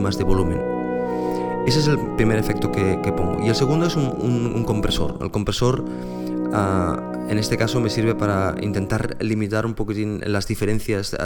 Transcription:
0.00 5.12 B1 soft
0.10 1.71 D#3 soft
0.10 1.89 B3 soft
0.10 2.01 F#4 soft
0.10 1.08 B4 medium
1.07 2.07 A#4 medium
2.05 4.26 E3 soft
2.05 4.26 B3 soft
2.05 4.27 E4 soft
2.05 4.28 G#4 medium
4.28 5.15 E3 soft
4.28 5.15 B3 soft
4.28 5.14 E4 soft
4.28 4.94 E4 soft
5.61 9.06 B1 soft
5.61 9.09 F#3 soft
5.61 9.08 B3 soft
5.61 9.07 D#4 soft

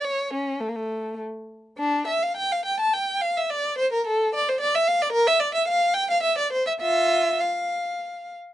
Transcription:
0.04 0.33 C#5 medium
0.33 0.61 C#4 medium
0.60 0.68 A3 medium
0.68 0.76 A#3 soft
0.75 1.18 A3 medium
1.77 2.07 D4 medium
2.07 2.22 E5 medium
2.22 2.37 F5 medium
2.36 2.51 G5 medium
2.52 2.66 F5 medium
2.65 2.79 G5 medium
2.80 2.93 A5 medium
2.93 3.21 G5 medium
3.21 3.35 F5 medium
3.37 3.50 E5 medium
3.50 3.77 D5 medium
3.78 3.91 C5 medium
3.92 4.05 A#4 medium
4.07 4.32 A4 medium
4.34 4.46 D5 medium
4.48 4.60 C5 medium
4.60 4.73 D5 medium
4.75 4.87 E5 medium
4.87 5.00 F5 medium
5.02 5.14 D5 medium
5.12 5.25 A#4 loud
5.27 5.40 E5 loud
5.40 5.53 D5 medium
5.54 5.67 E5 medium
5.68 5.94 F5 medium
5.94 6.07 G5 loud
6.10 6.23 F5 medium
6.23 6.36 E5 medium
6.38 6.51 D5 medium
6.52 6.66 C5 medium
6.67 6.72 E5 medium
6.81 7.36 F4 medium
6.81 7.39 E5 medium
7.40 8.30 F5 medium

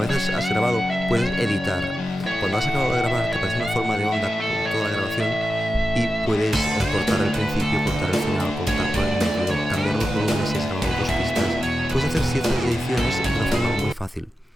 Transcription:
0.09 1.96 F#2 loud
0.09 1.96 C#3 loud
0.09 1.96 F#3 loud
0.09 0.37 C#5 medium
0.38 0.87 F#5 loud
0.90 1.17 E5 loud
1.18 1.94 C#5 medium
1.97 2.24 F#2 medium
1.97 2.23 C#3 medium
1.97 2.22 F#3 medium
2.24 4.10 A2 medium
2.24 4.12 E3 medium
2.24 4.11 A3 loud
2.24 2.50 C#5 loud
2.53 3.07 F#5 loud
3.06 3.33 E5 medium
3.33 3.60 C#5 loud
3.60 4.15 F#5 loud
4.12 4.37 A2 medium
4.12 4.38 E3 medium
4.12 4.41 A3 medium
4.12 4.40 E5 loud
4.39 6.25 A2 medium
4.39 6.26 E3 medium
4.39 6.26 A3 loud
4.39 4.67 A4 medium
4.65 5.20 C#5 loud
5.20 6.23 E5 medium
6.26 6.52 A2 medium
6.26 6.53 E3 medium
6.26 6.54 A3 medium
6.53 6.71 D2 medium
6.53 8.39 D3 loud
6.53 8.40 A3 loud
6.53 8.39 D4 loud
6.53 6.78 A4 medium
6.53 kick loud
6.53 crash loud
6.80 6.98 D2 loud
6.80 7.36 C#5 loud
6.80 kick medium
6.80 ride medium
7.07 7.25 D2 loud
7.07 snare loud
7.07 ride loud
7.33 7.51 D2 loud
7.33 7.61 B4 loud
7.33 ride medium
7.60 7.79 D2 loud
7.60 8.38 A4 medium
7.60 ride loud
7.87 8.05 D2 medium
7.87 kick medium
7.87 ride medium
8.13 8.49 D2 loud
8.13 snare loud
8.13 ride loud
8.40 8.66 D3 medium
8.40 8.67 A3 medium
8.40 8.66 D4 medium
8.40 ride medium
8.67 8.85 D2 medium
8.67 10.53 D3 medium
8.67 10.54 A3 loud
8.67 10.53 D4 loud
8.67 8.96 C#5 loud
8.67 kick loud
8.67 ride loud
8.94 9.12 D2 loud
8.94 9.50 D5 loud
8.94 kick medium
8.94 ride medium
9.20 9.39 D2 medium
9.20 snare loud
9.20 ride loud
9.47 9.66 D2 loud
9.47 9.77 C#5 medium
9.47 ride medium
9.73 9.93 D2 loud
9.73 10.53 B4 medium
9.73 ride loud
10.00 10.19 A1 medium
10.00 kick medium
10.00 ride medium
10.28 10.64 D2 loud
10.28 snare loud
10.28 ride loud
10.54 10.82 D3 medium
10.54 10.81 A3 medium
10.54 10.80 D4 loud
10.54 ride medium
10.82 10.99 E1 medium
10.82 12.69 E2 loud
10.82 12.70 B2 loud
10.82 12.70 E3 loud
10.82 11.11 B4 loud
10.82 kick loud
10.82 ride loud
11.08 11.26 E1 loud
11.08 11.59 E5 loud
11.08 kick medium
11.08 ride medium
11.36 11.54 E1 medium
11.36 snare loud
11.36 ride loud
11.63 11.81 E1 loud
11.63 11.91 C#5 loud
11.63 ride medium
11.89 12.07 E1 loud
11.89 12.67 B4 medium
11.89 ride loud
12.17 12.34 E1 medium
12.17 kick medium
12.17 ride medium
12.44 12.79 E1 loud
12.44 snare loud
12.44 ride loud
12.71 12.97 E2 medium
12.71 12.97 B2 medium
12.71 12.96 E3 medium
12.71 ride medium
12.97 13.15 F#1 medium
12.97 13.92 F#2 loud
12.97 13.92 C#3 loud
12.97 13.26 A4 medium
12.97 kick loud
12.97 ride loud
13.01 13.92 F#3 loud
13.24 13.42 F#1 loud
13.24 13.53 C#5 loud
13.24 kick loud
13.24 ride medium
13.51 13.69 F#1 loud
13.51 13.92 A4 loud
13.51 snare loud
13.51 ride loud
13.78 13.92 F#1 loud
13.78 ride medium

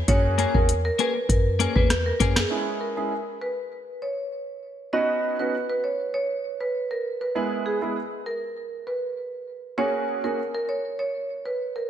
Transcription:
0.08 0.46 F#2 loud
0.08 0.51 A#3 medium
0.08 0.51 C#4 medium
0.08 0.51 F#4 medium
0.08 0.51 G#4 loud
0.08 0.20 C#5 loud
0.08 kick loud
0.08 closed hi-hat medium
0.38 0.57 A#3 medium
0.38 0.57 C#4 medium
0.38 0.58 G#4 loud
0.38 closed hi-hat medium
0.54 0.91 E2 medium
0.54 0.69 A#3 medium
0.54 0.69 C#4 medium
0.54 0.69 F#4 medium
0.54 0.69 G#4 medium
0.54 0.65 A#4 medium
0.54 kick loud
0.69 closed hi-hat medium
0.85 0.95 A#4 medium
0.99 1.17 A#3 medium
0.99 1.15 C#4 medium
0.99 1.14 G#4 loud
0.99 1.11 B4 medium
0.99 closed hi-hat medium
1.15 muted clean electric guitar stroke soft
1.29 1.67 F#2 medium
1.29 1.41 A#4 medium
1.29 kick loud
1.29 closed hi-hat medium
1.59 1.76 A#3 medium
1.59 1.75 C#4 medium
1.59 1.74 G#4 medium
1.59 closed hi-hat medium
1.75 2.12 E2 medium
1.75 1.89 A#3 medium
1.75 1.89 C#4 medium
1.75 1.89 G#4 medium
1.75 1.86 B4 medium
1.75 kick loud
1.90 cross-stick medium
1.90 snare medium
1.90 closed hi-hat medium
2.06 2.16 A#4 medium
2.20 2.45 F#2 medium
2.20 2.39 A#3 medium
2.20 2.39 C#4 loud
2.20 2.39 G#4 loud
2.20 kick medium
2.20 closed hi-hat medium
2.36 2.46 G#4 medium
2.36 cross-stick medium
2.36 snare loud
2.50 2.93 G#3 medium
2.50 2.93 C#4 medium
2.50 2.93 E4 medium
2.50 2.93 G#4 medium
2.81 2.92 A#4 medium
2.97 3.11 G#3 medium
2.97 3.11 C#4 medium
2.97 3.11 E4 medium
2.97 3.11 G#4 medium
3.42 3.53 B4 medium
4.02 4.14 C#5 medium
4.93 5.35 B3 medium
4.93 5.36 C#4 medium
4.93 5.36 D#4 medium
4.93 5.36 F#4 medium
4.93 5.04 D#5 medium
5.39 5.54 B3 medium
5.39 5.54 C#4 medium
5.39 5.54 D#4 medium
5.39 5.54 F#4 medium
5.39 5.50 B4 medium
5.70 5.80 B4 medium
5.84 5.95 C#5 medium
6.14 6.26 C#5 medium
6.61 6.71 B4 medium
6.91 7.01 A#4 medium
7.21 7.31 B4 medium
7.35 7.78 G#3 medium
7.35 7.78 B3 medium
7.35 7.78 E4 medium
7.35 7.78 G#4 medium
7.66 7.77 G#4 medium
7.82 7.96 G#3 medium
7.82 7.96 B3 medium
7.82 7.96 E4 medium
7.82 7.96 G#4 medium
8.26 8.38 A#4 medium
8.87 8.99 B4 medium
9.78 10.20 A#3 medium
9.78 10.20 C#4 medium
9.78 10.20 F#4 medium
9.78 10.21 G#4 medium
9.78 9.89 C#5 medium
10.24 10.38 A#3 medium
10.24 10.38 C#4 medium
10.24 10.38 F#4 medium
10.24 10.39 G#4 medium
10.24 10.34 A#4 medium
10.54 10.65 A#4 medium
10.69 10.80 C#5 medium
10.99 11.11 C#5 medium
11.46 11.56 B4 medium
11.76 11.86 A#4 medium

